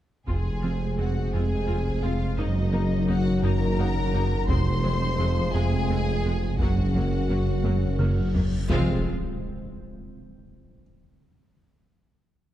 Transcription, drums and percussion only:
0.27 taiko medium
1.86 taiko soft
4.48 taiko medium
6.59 taiko medium
6.94 taiko low soft
7.64 taiko high medium
7.99 taiko mid medium
8.34 taiko low medium
8.70 taiko loud

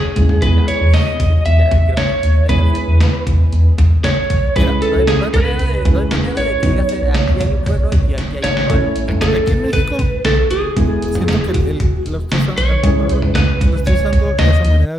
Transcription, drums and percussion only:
0.16 kick medium
0.16 closed hi-hat medium
0.29 mid tom medium
0.42 kick loud
0.42 closed hi-hat medium
0.68 closed hi-hat medium
0.94 snare loud
0.94 closed hi-hat medium
1.20 kick medium
1.20 closed hi-hat medium
1.46 closed hi-hat medium
1.71 kick medium
1.71 closed hi-hat medium
1.71 mid tom medium
1.97 snare loud
1.97 closed hi-hat medium
2.23 closed hi-hat medium
2.49 kick loud
2.49 closed hi-hat medium
2.75 closed hi-hat medium
3.00 snare loud
3.00 closed hi-hat medium
3.27 kick medium
3.27 closed hi-hat medium
3.53 closed hi-hat medium
3.78 kick medium
3.78 closed hi-hat medium
3.78 mid tom medium
4.04 snare loud
4.04 closed hi-hat medium
4.30 kick medium
4.30 closed hi-hat medium
4.56 kick loud
4.56 closed hi-hat medium
4.82 closed hi-hat medium
5.07 snare loud
5.07 closed hi-hat medium
5.34 kick medium
5.34 closed hi-hat medium
5.59 closed hi-hat medium
5.85 kick medium
5.85 closed hi-hat medium
5.85 mid tom medium
6.11 snare loud
6.11 closed hi-hat medium
6.37 closed hi-hat medium
6.63 kick loud
6.63 closed hi-hat medium
6.89 closed hi-hat medium
7.14 snare loud
7.14 closed hi-hat medium
7.28 mid tom medium
7.40 kick medium
7.40 closed hi-hat medium
7.66 kick medium
7.66 closed hi-hat medium
7.92 kick medium
7.92 closed hi-hat medium
7.92 mid tom medium
8.18 snare medium
8.18 closed hi-hat medium
8.44 snare medium
8.44 closed hi-hat medium
8.57 snare medium
8.70 kick loud
8.70 closed hi-hat medium
8.96 closed hi-hat medium
9.09 mid tom medium
9.21 snare loud
9.21 closed hi-hat medium
9.47 kick medium
9.47 closed hi-hat medium
9.73 kick medium
9.73 closed hi-hat medium
9.99 kick medium
9.99 closed hi-hat medium
10.25 snare loud
10.25 closed hi-hat medium
10.51 closed hi-hat medium
10.77 kick loud
10.77 closed hi-hat medium
11.02 closed hi-hat medium
11.15 mid tom medium
11.28 snare loud
11.28 closed hi-hat medium
11.54 kick medium
11.54 closed hi-hat medium
11.80 kick medium
11.80 closed hi-hat medium
12.06 closed hi-hat medium
12.32 snare loud
12.32 closed hi-hat medium
12.58 closed hi-hat medium
12.84 kick loud
12.84 closed hi-hat medium
13.09 closed hi-hat medium
13.22 mid tom medium
13.35 snare loud
13.35 closed hi-hat medium
13.61 kick medium
13.61 closed hi-hat medium
13.87 kick medium
13.87 closed hi-hat medium
14.13 kick medium
14.13 closed hi-hat medium
14.39 snare loud
14.39 closed hi-hat medium
14.65 closed hi-hat medium

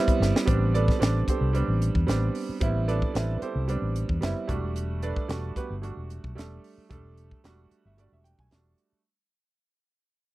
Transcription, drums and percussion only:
0.08 kick medium
0.08 closed hi-hat soft
0.22 snare medium
0.36 snare medium
0.48 kick loud
0.48 closed hi-hat medium
0.75 closed hi-hat medium
0.88 kick medium
0.88 snare soft
1.02 snare loud
1.02 closed hi-hat medium
1.28 kick medium
1.28 closed hi-hat medium
1.55 closed hi-hat medium
1.82 closed hi-hat medium
1.95 kick medium
2.08 snare medium
2.08 closed hi-hat medium
2.35 open hi-hat medium
2.61 kick loud
2.61 closed hi-hat medium
2.89 closed hi-hat soft
3.02 kick medium
3.15 snare loud
3.15 closed hi-hat medium
3.42 closed hi-hat medium
3.69 closed hi-hat medium
3.96 closed hi-hat medium
4.09 kick medium
4.22 snare medium
4.22 closed hi-hat medium
4.49 kick medium
4.49 closed hi-hat soft
4.76 closed hi-hat medium
5.02 closed hi-hat medium
5.16 kick medium
5.29 snare loud
5.29 closed hi-hat medium
5.56 kick medium
5.56 closed hi-hat soft
5.83 closed hi-hat medium
6.10 closed hi-hat medium
6.24 kick medium
6.38 snare medium
6.38 closed hi-hat medium
6.64 open hi-hat medium
6.91 kick medium
6.91 closed hi-hat medium
7.17 closed hi-hat soft
7.31 kick medium
7.44 snare medium
7.44 closed hi-hat medium
7.71 closed hi-hat soft
7.98 closed hi-hat medium
8.25 closed hi-hat medium
8.39 kick medium
8.51 snare medium
8.51 closed hi-hat medium
8.78 closed hi-hat soft

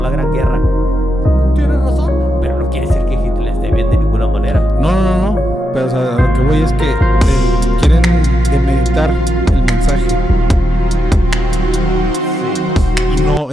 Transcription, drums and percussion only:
7.21 kick loud
7.21 closed hi-hat medium
7.21 crash medium
7.62 closed hi-hat medium
7.83 kick medium
7.83 closed hi-hat medium
8.04 finger snap loud
8.04 closed hi-hat medium
8.24 closed hi-hat medium
8.45 closed hi-hat medium
8.86 closed hi-hat medium
9.27 closed hi-hat medium
9.47 kick medium
9.47 closed hi-hat medium
9.68 finger snap loud
9.68 closed hi-hat medium
9.89 closed hi-hat medium
10.09 closed hi-hat medium
10.50 kick loud
10.50 closed hi-hat medium
10.91 closed hi-hat medium
11.12 kick loud
11.12 closed hi-hat medium
11.32 finger snap loud
11.32 closed hi-hat medium
11.53 closed hi-hat medium
11.74 closed hi-hat medium
12.14 closed hi-hat medium
12.55 closed hi-hat medium
12.76 kick medium
12.76 open hi-hat medium
12.97 finger snap loud
12.97 closed hi-hat medium
13.17 closed hi-hat medium

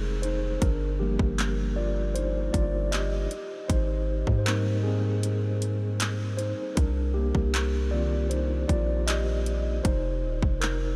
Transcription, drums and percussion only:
0.23 closed hi-hat medium
0.62 kick loud
0.62 closed hi-hat medium
1.19 kick medium
1.39 clap loud
1.39 closed hi-hat medium
2.16 closed hi-hat medium
2.54 kick medium
2.54 closed hi-hat medium
2.93 clap loud
2.93 closed hi-hat medium
3.31 closed hi-hat medium
3.70 kick loud
3.70 closed hi-hat medium
4.27 kick medium
4.46 clap loud
4.46 closed hi-hat medium
5.23 closed hi-hat medium
5.62 closed hi-hat medium
6.00 clap loud
6.00 closed hi-hat medium
6.39 closed hi-hat medium
6.77 kick loud
6.77 closed hi-hat medium
7.35 kick medium
7.54 clap loud
7.54 closed hi-hat medium
8.31 closed hi-hat medium
8.69 kick medium
8.69 closed hi-hat medium
9.08 clap loud
9.08 closed hi-hat medium
9.46 closed hi-hat medium
9.85 kick loud
9.85 closed hi-hat medium
10.42 kick medium
10.62 clap loud
10.62 closed hi-hat medium

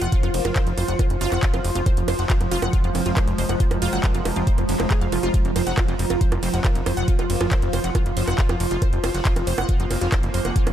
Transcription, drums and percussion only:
0.01 closed hi-hat medium
0.12 kick loud
0.12 closed hi-hat medium
0.23 closed hi-hat medium
0.23 high bongo soft
0.34 open hi-hat loud
0.34 ride medium
0.45 closed hi-hat medium
0.45 high bongo medium
0.56 kick loud
0.56 clap loud
0.56 closed hi-hat loud
0.67 closed hi-hat medium
0.78 open hi-hat loud
0.78 ride medium
0.78 high bongo soft
0.88 closed hi-hat medium
0.99 kick loud
0.99 closed hi-hat loud
0.99 high bongo medium
1.10 closed hi-hat medium
1.21 open hi-hat loud
1.21 ride medium
1.32 clap soft
1.32 closed hi-hat medium
1.32 high bongo soft
1.43 kick loud
1.43 clap loud
1.43 closed hi-hat medium
1.54 closed hi-hat medium
1.54 high bongo medium
1.65 open hi-hat loud
1.65 ride medium
1.75 closed hi-hat medium
1.86 kick loud
1.86 closed hi-hat medium
1.86 high bongo soft
1.97 closed hi-hat medium
2.08 open hi-hat loud
2.08 ride medium
2.08 high bongo medium
2.19 closed hi-hat soft
2.30 kick loud
2.30 clap loud
2.30 closed hi-hat medium
2.41 closed hi-hat medium
2.41 high bongo soft
2.51 open hi-hat loud
2.51 ride medium
2.62 closed hi-hat medium
2.62 high bongo medium
2.73 kick loud
2.73 closed hi-hat medium
2.84 closed hi-hat medium
2.95 open hi-hat loud
2.95 ride medium
2.95 high bongo soft
3.06 closed hi-hat soft
3.17 kick loud
3.17 clap loud
3.17 closed hi-hat medium
3.17 high bongo medium
3.28 closed hi-hat medium
3.38 open hi-hat loud
3.38 ride medium
3.49 closed hi-hat medium
3.49 high bongo soft
3.60 kick loud
3.60 closed hi-hat medium
3.71 closed hi-hat medium
3.71 high bongo medium
3.82 open hi-hat loud
3.82 ride medium
3.93 closed hi-hat soft
4.04 kick loud
4.04 clap loud
4.04 closed hi-hat medium
4.04 high bongo soft
4.15 closed hi-hat medium
4.25 open hi-hat loud
4.25 ride medium
4.25 high bongo medium
4.36 closed hi-hat medium
4.47 kick loud
4.47 closed hi-hat medium
4.58 closed hi-hat medium
4.58 high bongo soft
4.69 open hi-hat loud
4.69 ride medium
4.80 clap soft
4.80 closed hi-hat medium
4.80 high bongo medium
4.91 kick loud
4.91 clap loud
4.91 closed hi-hat medium
5.01 closed hi-hat medium
5.12 open hi-hat loud
5.12 ride medium
5.12 high bongo soft
5.23 closed hi-hat soft
5.34 kick loud
5.34 closed hi-hat medium
5.45 closed hi-hat medium
5.56 open hi-hat loud
5.56 ride medium
5.56 high bongo soft
5.67 closed hi-hat soft
5.78 kick loud
5.78 clap loud
5.78 closed hi-hat medium
5.78 high bongo medium
5.88 closed hi-hat medium
5.99 open hi-hat loud
5.99 ride medium
6.10 closed hi-hat medium
6.10 high bongo soft
6.21 kick loud
6.21 closed hi-hat medium
6.32 closed hi-hat medium
6.32 high bongo medium
6.43 open hi-hat loud
6.43 ride medium
6.54 closed hi-hat soft
6.64 kick loud
6.64 clap loud
6.64 closed hi-hat medium
6.64 high bongo soft
6.75 closed hi-hat soft
6.86 open hi-hat loud
6.86 ride medium
6.86 high bongo medium
6.97 closed hi-hat medium
7.08 kick loud
7.08 closed hi-hat medium
7.19 closed hi-hat medium
7.19 high bongo soft
7.30 open hi-hat loud
7.30 ride medium
7.41 closed hi-hat soft
7.41 high bongo medium
7.51 kick loud
7.51 clap loud
7.51 closed hi-hat medium
7.62 closed hi-hat medium
7.73 open hi-hat loud
7.73 ride medium
7.73 high bongo soft
7.84 closed hi-hat medium
7.95 kick loud
7.95 closed hi-hat loud
7.95 high bongo medium
8.06 closed hi-hat medium
8.17 open hi-hat loud
8.17 ride medium
8.28 clap soft
8.28 closed hi-hat medium
8.28 high bongo soft
8.38 kick loud
8.38 clap loud
8.38 closed hi-hat medium
8.49 closed hi-hat medium
8.49 high bongo medium
8.60 open hi-hat loud
8.60 ride medium
8.71 closed hi-hat medium
8.82 kick loud
8.82 closed hi-hat loud
8.82 high bongo soft
8.93 closed hi-hat medium
9.04 open hi-hat loud
9.04 ride medium
9.04 high bongo medium
9.14 closed hi-hat medium
9.25 kick loud
9.25 clap loud
9.25 closed hi-hat medium
9.36 closed hi-hat medium
9.36 high bongo soft
9.47 open hi-hat loud
9.47 ride medium
9.58 closed hi-hat medium
9.58 high bongo medium
9.69 kick loud
9.69 closed hi-hat loud
9.80 closed hi-hat medium
9.91 open hi-hat loud
9.91 ride medium
9.91 high bongo soft
10.01 closed hi-hat medium
10.12 kick loud
10.12 clap loud
10.12 closed hi-hat medium
10.12 high bongo medium
10.23 closed hi-hat medium
10.34 open hi-hat loud
10.34 ride medium
10.45 closed hi-hat medium
10.45 high bongo soft
10.56 kick loud
10.56 closed hi-hat loud
10.67 closed hi-hat medium
10.67 high bongo medium

